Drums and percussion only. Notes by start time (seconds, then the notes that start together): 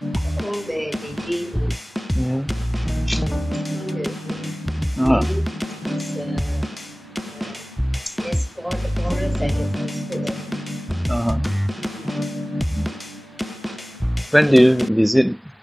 0.15 kick, open hi-hat
0.40 snare
0.54 open hi-hat
0.92 snare, open hi-hat
1.18 snare
1.32 open hi-hat
1.71 open hi-hat
1.96 snare
2.10 kick, open hi-hat
2.49 snare, open hi-hat
2.74 snare
2.88 open hi-hat
3.12 snare
3.26 kick, open hi-hat
3.52 snare
3.65 open hi-hat
3.89 closed hi-hat
4.04 snare, open hi-hat
4.30 snare
4.44 open hi-hat
4.68 snare
4.82 kick, open hi-hat
5.06 closed hi-hat
5.21 snare, open hi-hat
5.46 snare
5.60 snare, open hi-hat
5.85 snare
6.00 open hi-hat
6.38 kick, open hi-hat
6.63 snare
6.77 open hi-hat
7.16 snare, open hi-hat
7.41 snare
7.55 open hi-hat
7.94 open hi-hat
8.18 snare
8.32 kick, open hi-hat
8.71 snare, open hi-hat
8.96 snare
9.10 open hi-hat
9.35 snare
9.49 kick, open hi-hat
9.74 snare
9.88 open hi-hat
10.12 closed hi-hat
10.27 snare, open hi-hat
10.52 snare
10.66 open hi-hat
10.91 snare
11.05 kick, open hi-hat
11.29 closed hi-hat
11.44 snare, open hi-hat
11.69 snare
11.83 snare, open hi-hat
12.08 snare
12.22 open hi-hat
12.61 kick, open hi-hat
12.86 snare
13.00 open hi-hat
13.39 snare, open hi-hat
13.64 snare
13.78 open hi-hat
14.17 open hi-hat
14.42 snare
14.56 snare, open hi-hat
14.80 snare, open hi-hat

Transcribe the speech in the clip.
a pond where they bathe, you know. Mm-hmm. Uh, this pond where they Ah. Then it's uh, uh, there's for, forest and it. Uh, Uh-huh. mm. When do you visit?